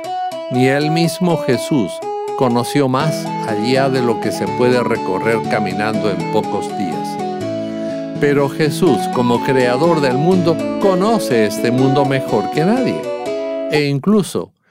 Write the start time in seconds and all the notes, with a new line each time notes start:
0.04 F#4 F#5
0.32 E4 E5
0.54 F#4 F#5
0.81 F#4 F#5
1.04 E4 E5
1.29 D4 D5
1.53 E4 E5
2.02 G#4 G#5
2.24 A5
2.28 G#4 G#5
2.46 G#4 F#5
2.50 G#5
2.99 E3 G#3 B3 E4 E5
3.26 A4 A5
3.48 E3 G#3 B3 E4 G#4 G#5
3.75 E3 G#3 B3 E4 F#4 F#5
3.97 E3 G#3 B3 E4 G#4 G#5
4.23 E3 G#3 B3 E4 E5
4.35 G#4 G#5
4.46 D2 A2 D3 A3 D4 F#4 A4 A5
4.72 B4 B5
4.95 D3 A3 D4 F#4 A4 A5
5.23 D3 A3 D4 F#4
5.32 A4 A5
5.44 D3 A3 D4 F#4 F#5
5.70 D3 A3 D4 F#4 F#5
5.93 E3 G#3 B3 D4 E4 E5
6.20 A4 A5
6.42 E3 G#3 B3 D4 G#4 G#5
6.68 E3 G#3 B3 D4 F#4 F#5
6.92 E3 G#3 B3 D4 G#4 G#5
7.17 E3 G#3 B3 D4 F#4 F#5
7.40 A2 E3 A3 C#4 E4 E5
7.89 E3 A3 C#4 E4
8.15 E3 A3 C#4 E4
8.38 E3 A3 C#4 E4
8.65 E3 A3 C#4 E4
8.86 F#3 A3 C#4 F#4 F#5
8.94 F#4
8.99 F#4
9.13 B4 B5
9.34 F#3 A3 C#4 F#4 A4 A5
9.60 F#3 A3 C#4 G#4
9.64 F#4 G#5
9.83 F#3 A3 C#4 F#4 A4 A5
10.11 F#4 F#5
10.31 A2 A3 C#4 E4 A4 E5
10.59 D4 D5
10.81 A3 C#4 E4 A4 C#5
11.08 A3 C#4 E4 A4 C#5
11.30 A3 C#4 E4 A4 E5
11.56 A3 C#4 E4 A4
11.78 B3 D4 F#4 B4
11.83 F#5
12.05 E4 E5
12.26 B3 D4 F#4 B4 F#5
12.53 B3 D4 F#4 B4 F#5
12.76 B3 D4 E4 F#4 B4 E5
13.03 D4 D5
13.19 F#5
13.26 C#4 E4 G#4 C#5 E5
13.74 C#4 E4 G#4 G#5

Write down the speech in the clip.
Ni el mismo Jesús conoció más allá de lo que se puede recorrer caminando en pocos días. Pero Jesús, como creador del mundo, conoce este mundo mejor que nadie, e incluso